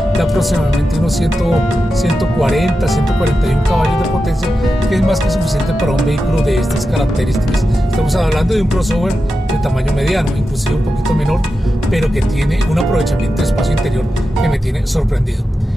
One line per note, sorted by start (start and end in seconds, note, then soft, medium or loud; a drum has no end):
0.00 0.29 G2 medium
0.00 0.28 F3 medium
0.00 1.08 D4 medium
0.00 0.28 F4 medium
0.00 1.09 D5 medium
0.00 0.28 F5 medium
0.15 high bongo medium
0.15 high conga loud
0.15 high timbale loud
0.15 claves medium
0.15 maracas medium
0.34 0.89 D2 medium
0.34 0.67 B2 medium
0.34 0.67 B3 medium
0.34 0.67 B4 medium
0.34 high bongo medium
0.34 high conga soft
0.34 maracas soft
0.54 low bongo medium
0.54 high conga soft
0.54 high timbale medium
0.54 maracas medium
0.73 1.06 D3 medium
0.73 1.06 D4 medium
0.73 1.06 D5 medium
0.73 low bongo medium
0.73 high conga soft
0.73 high timbale medium
0.73 claves medium
0.73 maracas medium
0.93 1.85 F#2 medium
0.93 low bongo medium
0.93 high conga medium
0.93 maracas medium
1.13 1.45 F3 medium
1.13 1.45 F4 medium
1.13 1.45 F5 medium
1.13 low bongo medium
1.13 maracas soft
1.32 1.50 C#4 medium
1.32 1.51 C#5 loud
1.32 high bongo medium
1.32 high conga soft
1.32 high timbale loud
1.32 claves medium
1.32 maracas medium
1.51 1.84 A#2 medium
1.51 1.84 A#3 medium
1.51 1.88 F4 medium
1.51 1.84 A#4 medium
1.51 1.92 F5 medium
1.71 high bongo medium
1.71 high conga loud
1.71 high timbale medium
1.71 maracas medium
1.90 2.45 A#2 loud
1.90 2.07 F3 medium
1.90 2.08 C#4 medium
1.90 2.07 F4 medium
1.90 2.09 C#5 medium
1.90 2.07 F5 medium
1.90 high conga soft
1.90 maracas soft
2.10 2.26 A#3 medium
2.10 2.47 D#4 medium
2.10 2.26 A#4 medium
2.10 2.46 D#5 medium
2.10 2.26 A#5 medium
2.10 high bongo medium
2.10 high conga soft
2.10 low conga medium
2.10 high timbale loud
2.10 claves medium
2.10 maracas medium
2.29 2.61 F3 medium
2.29 2.62 F4 medium
2.29 2.62 F5 medium
2.49 3.40 F2 medium
2.49 2.85 F4 medium
2.49 2.89 F5 medium
2.49 high bongo medium
2.49 low bongo medium
2.49 high conga medium
2.49 high timbale medium
2.49 low timbale medium
2.49 maracas medium
2.68 2.84 C3 medium
2.68 2.84 C4 medium
2.68 2.85 C5 medium
2.68 high conga medium
2.68 high timbale medium
2.68 claves medium
2.68 maracas soft
2.87 3.04 A2 medium
2.87 3.04 A3 medium
2.87 3.06 G4 medium
2.87 3.04 A4 medium
2.87 3.08 G5 loud
2.87 high bongo medium
2.87 high conga soft
2.87 maracas medium
3.07 3.39 D#3 medium
3.07 3.39 D#4 medium
3.07 3.62 F4 medium
3.07 3.39 D#5 medium
3.07 3.62 F5 medium
3.07 high timbale medium
3.27 high bongo medium
3.27 high conga loud
3.27 high timbale medium
3.27 claves medium
3.27 maracas medium
3.46 3.82 C2 medium
3.46 3.78 A2 medium
3.46 3.78 A3 medium
3.46 3.78 A4 medium
3.46 high bongo soft
3.46 high conga soft
3.46 maracas soft
3.65 3.84 A4 medium
3.65 3.86 A5 loud
3.65 high bongo medium
3.65 high conga soft
3.65 high timbale medium
3.65 maracas medium
3.85 4.03 D2 medium
3.85 4.17 C3 medium
3.85 4.17 C4 medium
3.85 4.21 G4 medium
3.85 4.17 C5 medium
3.85 4.21 G5 loud
3.85 high bongo soft
3.85 high conga soft
3.85 high timbale medium
3.85 claves medium
4.04 4.96 E2 medium
4.04 high bongo medium
4.04 low bongo medium
4.04 high conga medium
4.04 low timbale medium
4.04 maracas medium
4.23 4.55 E3 medium
4.23 4.56 E4 medium
4.23 4.56 E5 medium
4.23 high bongo soft
4.23 high conga medium
4.23 maracas soft
4.43 4.61 B3 medium
4.43 4.64 B4 loud
4.43 high bongo medium
4.43 high conga soft
4.43 high timbale medium
4.43 claves medium
4.43 maracas medium
4.63 4.94 B2 medium
4.63 4.95 B3 medium
4.63 4.99 D#4 medium
4.63 4.95 B4 medium
4.63 5.03 D#5 medium
4.63 high conga soft
4.82 high bongo medium
4.82 high conga medium
4.82 high timbale medium
4.82 maracas medium
5.02 5.56 B1 loud
5.02 5.17 E3 medium
5.02 5.20 C#4 medium
5.02 5.18 E4 medium
5.02 5.20 C#5 medium
5.02 5.18 E5 medium
5.02 high conga soft
5.02 maracas soft
5.21 5.37 B3 medium
5.21 5.57 D#4 medium
5.21 5.37 B4 medium
5.21 5.62 D#5 medium
5.21 5.37 B5 medium
5.21 high bongo medium
5.21 high conga soft
5.21 low conga medium
5.21 high timbale medium
5.21 claves medium
5.21 maracas medium
5.40 5.72 E3 medium
5.40 5.72 E4 medium
5.40 5.73 E5 medium
5.40 high conga soft
5.40 maracas medium
5.60 6.51 A#1 medium
5.60 5.78 E4 medium
5.60 5.79 E5 medium
5.60 high bongo medium
5.60 low bongo medium
5.60 high conga medium
5.60 high timbale medium
5.60 maracas medium
5.79 5.95 D3 medium
5.79 5.95 D4 medium
5.79 7.12 D4 medium
5.79 5.96 D5 medium
5.79 7.12 D5 medium
5.79 high conga medium
5.79 high timbale medium
5.79 claves medium
5.79 maracas soft
5.99 6.15 A#2 medium
5.99 6.15 A#3 medium
5.99 6.15 A#4 medium
5.99 high bongo medium
5.99 high timbale loud
5.99 maracas medium
6.18 6.50 F3 medium
6.18 6.50 F4 medium
6.18 6.50 F5 medium
6.18 high conga soft
6.18 high timbale loud
6.18 maracas medium
6.38 high bongo medium
6.38 high conga medium
6.38 claves medium
6.38 maracas medium
6.57 6.93 F2 medium
6.57 6.89 A#2 medium
6.57 6.89 A#3 medium
6.57 6.89 A#4 medium
6.57 high bongo loud
6.57 high conga soft
6.57 maracas soft
6.71 high bongo medium
6.76 low timbale medium
6.76 maracas medium
6.83 high bongo medium
6.96 7.14 F2 medium
6.96 7.28 D3 medium
6.96 7.28 D4 medium
6.96 7.28 D5 medium
6.96 low bongo medium
6.96 claves medium
6.96 maracas medium
7.09 low bongo medium
7.15 8.07 D#2 medium
7.15 high conga medium
7.15 low timbale medium
7.15 maracas medium
7.35 7.51 D#3 medium
7.35 7.51 D#4 medium
7.35 7.51 D#5 medium
7.35 high conga medium
7.35 low timbale medium
7.35 maracas soft
7.48 low bongo medium
7.54 9.06 F#3 medium
7.54 9.06 C#4 soft
7.54 9.07 F4 medium
7.54 high bongo medium
7.54 high conga soft
7.54 high timbale loud
7.54 claves medium
7.54 maracas medium
7.74 7.93 F5 medium
7.74 maracas medium
7.93 8.13 F#5 medium
7.93 high bongo medium
7.93 high conga medium
7.93 high timbale medium
7.93 maracas medium
8.12 8.67 A#1 medium
8.12 8.32 D#5 medium
8.12 high conga soft
8.12 maracas soft
8.32 high bongo medium
8.32 high conga soft
8.32 low conga medium
8.32 high timbale medium
8.32 claves medium
8.32 maracas medium
8.51 high conga soft
8.51 low conga medium
8.51 maracas medium
8.71 9.63 A#1 medium
8.71 high bongo medium
8.71 low bongo medium
8.71 high conga medium
8.71 high timbale medium
8.71 maracas medium
8.90 high conga medium
8.90 high timbale medium
8.90 claves medium
8.90 maracas soft
9.09 9.36 G#3 medium
9.09 9.36 C#4 medium
9.09 9.36 E4 medium
9.09 high bongo medium
9.09 high conga soft
9.09 maracas medium
9.30 9.49 F#5 medium
9.30 high conga soft
9.30 high timbale medium
9.30 maracas medium
9.49 9.68 G#5 loud
9.49 high bongo medium
9.49 high conga loud
9.49 high timbale medium
9.49 claves medium
9.49 maracas medium
9.69 10.23 D#2 medium
9.69 9.88 E5 medium
9.69 high bongo soft
9.69 high conga soft
9.69 maracas soft
9.88 10.44 G3 medium
9.88 10.44 C#4 medium
9.88 10.44 E4 medium
9.88 high bongo medium
9.88 high conga soft
9.88 high timbale medium
9.88 maracas medium
10.08 high bongo soft
10.08 high conga soft
10.08 high timbale medium
10.08 claves medium
10.08 maracas medium
10.27 11.19 G#1 medium
10.27 high bongo medium
10.27 low bongo medium
10.27 high conga medium
10.27 maracas medium
10.47 high bongo soft
10.47 maracas soft
10.66 11.22 A#3 medium
10.66 11.22 B3 medium
10.66 11.22 F#4 medium
10.66 high bongo medium
10.66 high conga soft
10.66 high timbale medium
10.66 claves medium
10.66 maracas medium
10.85 11.05 G#5 medium
10.85 high conga soft
11.05 11.24 A#5 loud
11.05 high bongo medium
11.05 high conga loud
11.05 high timbale medium
11.05 maracas medium
11.25 11.79 D#2 medium
11.25 11.37 G#5 loud
11.25 high conga soft
11.25 maracas soft
11.44 high bongo medium
11.44 high conga soft
11.44 low conga medium
11.44 high timbale medium
11.44 claves medium
11.44 maracas medium
11.63 11.81 A#3 medium
11.63 11.81 B3 soft
11.63 11.82 F#4 medium
11.63 high conga soft
11.83 12.75 F2 medium
11.83 high bongo medium
11.83 low bongo medium
11.83 high conga medium
11.83 high timbale medium
11.83 low timbale medium
11.83 maracas medium
12.02 high conga medium
12.02 high timbale medium
12.02 claves medium
12.02 maracas soft
12.22 12.96 G#3 medium
12.22 12.96 B3 medium
12.22 12.97 D#4 medium
12.22 high bongo medium
12.22 high conga soft
12.22 maracas medium
12.42 high timbale medium
12.61 high bongo medium
12.61 high conga loud
12.61 high timbale medium
12.61 claves medium
12.61 maracas medium
12.80 13.17 A#1 loud
12.80 13.00 F4 medium
12.80 13.00 G#4 medium
12.80 12.99 B4 medium
12.80 12.99 F5 medium
12.80 high timbale medium
12.80 maracas soft
12.99 13.74 G#3 medium
12.99 13.74 B3 soft
12.99 13.37 D4 medium
12.99 13.37 A#4 medium
12.99 13.37 B4 medium
12.99 13.36 D5 medium
12.99 low bongo medium
12.99 high conga soft
12.99 maracas medium
13.19 13.38 D2 medium
13.19 high conga loud
13.19 claves medium
13.39 14.30 D#2 medium
13.39 13.58 D4 medium
13.39 13.58 A#4 medium
13.39 13.57 B4 medium
13.39 13.57 D5 medium
13.39 low bongo medium
13.39 low timbale medium
13.39 maracas medium
13.58 13.77 F4 medium
13.58 13.77 B4 medium
13.58 13.77 D5 medium
13.58 13.77 F5 medium
13.58 low bongo medium
13.58 low conga medium
13.58 low timbale loud
13.58 maracas soft
13.77 14.51 F#3 medium
13.77 14.52 C#4 medium
13.77 14.52 F4 medium
13.77 high bongo medium
13.77 high conga soft
13.77 high timbale medium
13.77 claves medium
13.77 maracas medium
14.16 high bongo medium
14.16 high conga loud
14.16 high timbale medium
14.16 maracas medium
14.36 14.54 C2 medium
14.36 14.54 A#4 medium
14.36 14.54 F5 medium
14.36 14.50 F#5 loud
14.36 14.54 A#5 loud
14.36 high conga soft
14.36 maracas soft